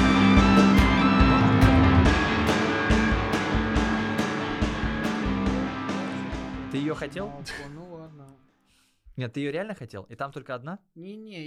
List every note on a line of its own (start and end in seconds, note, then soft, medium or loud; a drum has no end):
0.00 0.14 C3 medium
0.00 0.16 G3 medium
0.00 0.16 C4 medium
0.00 0.27 E4 medium
0.00 0.27 G4 medium
0.00 0.28 C5 medium
0.00 0.41 D6 medium
0.16 0.36 C3 medium
0.16 0.37 G3 loud
0.16 0.37 C4 medium
0.37 0.76 C3 loud
0.37 0.77 G3 loud
0.37 0.77 C4 loud
0.37 0.69 E4 loud
0.37 0.69 G4 medium
0.37 0.69 A4 loud
0.37 kick loud
0.37 snare medium
0.41 0.72 E6 loud
0.57 snare medium
0.57 clap medium
0.74 0.98 C3 loud
0.74 0.99 G3 loud
0.74 0.97 C6 medium
0.74 clap medium
0.78 0.99 C4 loud
0.78 1.11 E4 medium
0.78 1.12 G4 medium
0.78 1.12 C5 medium
0.78 kick loud
0.78 high tom medium
0.97 1.19 C3 medium
0.97 1.19 G3 loud
0.97 1.20 C4 loud
0.97 1.02 D6 medium
0.97 high tom loud
1.01 1.40 E6 medium
1.19 1.61 C3 loud
1.19 1.62 G3 loud
1.19 1.63 C4 loud
1.19 kick loud
1.19 mid tom medium
1.23 1.55 E4 medium
1.23 1.54 G4 medium
1.23 1.54 C5 medium
1.30 mid tom medium
1.41 mid tom loud
1.52 mid tom medium
1.62 1.82 C3 medium
1.62 1.83 G3 medium
1.62 1.84 C4 medium
1.62 1.95 E4 medium
1.62 1.96 G4 medium
1.62 1.97 C5 loud
1.62 kick loud
1.62 clap medium
1.62 mid tom medium
1.73 floor tom loud
1.83 2.04 C3 medium
1.83 2.04 G3 loud
1.83 2.05 C4 loud
1.83 floor tom loud
1.95 floor tom loud
2.05 2.26 D2 loud
2.05 2.27 A2 loud
2.05 2.28 D3 loud
2.05 2.39 F#4 medium
2.05 2.39 A4 medium
2.05 2.39 D5 medium
2.05 kick loud
2.05 snare loud
2.05 crash loud
2.27 2.47 D2 medium
2.27 2.46 A2 medium
2.27 2.48 D3 loud
2.47 2.66 D2 medium
2.47 2.66 A2 medium
2.47 2.67 D3 loud
2.47 snare loud
2.47 clap medium
2.47 open hi-hat medium
2.51 2.82 F#4 medium
2.51 2.82 A4 medium
2.51 2.83 E5 medium
2.67 2.88 D2 medium
2.67 2.89 A2 medium
2.67 2.89 D3 medium
2.89 3.09 D2 medium
2.89 3.10 A2 loud
2.89 3.10 D3 loud
2.89 3.24 F#4 medium
2.89 3.23 A4 medium
2.89 3.24 C5 medium
2.89 kick loud
2.89 snare loud
2.89 open hi-hat soft
3.10 3.31 D2 medium
3.10 3.32 A2 medium
3.10 3.32 D3 medium
3.10 kick medium
3.32 3.50 D2 medium
3.32 3.51 A2 loud
3.32 3.51 D3 loud
3.32 snare loud
3.32 clap medium
3.32 open hi-hat soft
3.36 3.67 F#4 medium
3.36 3.67 A4 medium
3.36 3.67 B4 medium
3.52 3.73 D2 medium
3.52 3.73 A2 medium
3.52 3.74 D3 loud
3.52 kick medium
3.74 3.94 D2 loud
3.74 3.95 A2 loud
3.74 3.96 D3 loud
3.74 kick loud
3.74 snare loud
3.74 open hi-hat soft
3.79 4.10 F#4 medium
3.79 4.10 A4 medium
3.79 4.10 E5 medium
3.96 4.16 D2 medium
3.96 4.16 A2 medium
3.96 4.17 D3 medium
4.17 4.38 D2 medium
4.17 4.39 A2 loud
4.17 4.40 D3 loud
4.17 snare loud
4.17 clap medium
4.17 open hi-hat medium
4.23 4.53 F#4 medium
4.23 4.53 A4 medium
4.23 4.53 D5 medium
4.39 4.60 D2 medium
4.39 4.61 A2 medium
4.39 4.61 D3 loud
4.61 4.82 D2 medium
4.61 4.82 A2 loud
4.61 4.83 D3 loud
4.61 4.95 A4 medium
4.61 4.95 C5 medium
4.61 kick loud
4.61 snare loud
4.61 open hi-hat medium
4.66 4.96 F#4 medium
4.83 5.02 D2 medium
4.83 5.02 A2 medium
4.83 5.03 D3 medium
4.83 kick medium
5.03 5.23 D2 medium
5.03 5.23 A2 loud
5.03 5.24 D3 loud
5.03 snare loud
5.03 clap medium
5.03 open hi-hat soft
5.08 5.27 F#4 medium
5.08 5.28 A4 medium
5.08 5.28 D5 medium
5.23 5.46 C3 medium
5.23 5.46 G3 medium
5.23 5.46 C4 medium
5.23 kick medium
5.29 5.78 G4 medium
5.29 5.78 C5 medium
5.29 5.79 E5 loud
5.46 5.66 C3 loud
5.46 5.66 G3 loud
5.46 5.67 C4 loud
5.46 kick loud
5.46 snare loud
5.46 open hi-hat soft
5.66 5.87 C3 medium
5.66 5.88 G3 loud
5.66 5.88 C4 medium
5.87 6.09 C3 medium
5.87 6.10 G3 loud
5.87 6.10 C4 loud
5.87 snare loud
5.87 open hi-hat medium
5.91 6.23 G4 medium
5.91 6.23 C5 medium
5.91 6.23 E5 medium
6.09 6.29 C3 medium
6.09 6.30 G3 medium
6.09 6.30 C4 medium
6.29 6.51 C3 loud
6.29 6.52 G3 loud
6.29 6.53 C4 loud
6.29 6.65 G4 medium
6.29 kick loud
6.29 snare medium
6.29 open hi-hat medium
6.34 6.66 C5 medium
6.34 6.66 E5 medium
6.52 6.74 C3 medium
6.52 6.75 G3 medium
6.52 6.76 C4 loud
6.52 kick medium
6.73 6.96 C3 medium
6.73 6.96 G3 medium
6.73 6.97 C4 medium
6.73 7.07 G4 medium
6.73 7.07 C5 medium
6.73 7.08 E5 medium
6.73 snare loud
6.73 open hi-hat soft
6.96 7.16 C3 medium
6.96 7.16 G3 medium
6.96 7.17 C4 medium
6.96 kick medium
7.17 7.38 C3 medium
7.17 7.38 G3 loud
7.17 7.39 C4 medium
7.17 7.51 G4 medium
7.17 7.52 C5 medium
7.17 7.51 G5 medium
7.17 kick loud
7.17 snare loud
7.17 open hi-hat medium
7.39 7.60 C3 medium
7.39 7.61 G3 medium
7.39 7.61 C4 medium
7.60 7.84 C3 loud
7.60 7.84 G3 loud
7.60 7.85 C4 loud
7.60 7.93 G4 medium
7.60 7.94 C5 medium
7.60 7.94 D5 medium
7.60 snare loud
7.60 open hi-hat medium
7.85 8.03 C3 medium
7.85 8.04 G3 medium
7.85 8.04 C4 medium
7.94 kick medium
8.01 8.26 C3 medium
8.01 8.27 G3 medium
8.01 8.35 G4 medium
8.01 8.36 C5 medium
8.01 8.36 E5 medium
8.01 kick medium
8.05 8.27 C4 loud
8.05 snare loud
8.05 open hi-hat soft
8.27 8.47 C3 medium
8.27 8.47 G3 medium
8.27 8.48 C4 medium
8.27 kick medium
8.48 8.68 C3 medium
8.48 8.69 G3 medium
8.48 8.70 C4 medium
8.48 8.80 G4 medium
8.48 8.80 C5 medium
8.48 8.81 D5 medium
8.48 snare loud
8.48 open hi-hat soft
8.69 8.89 C3 medium
8.69 8.90 G3 medium
8.69 8.90 C4 medium
8.69 kick medium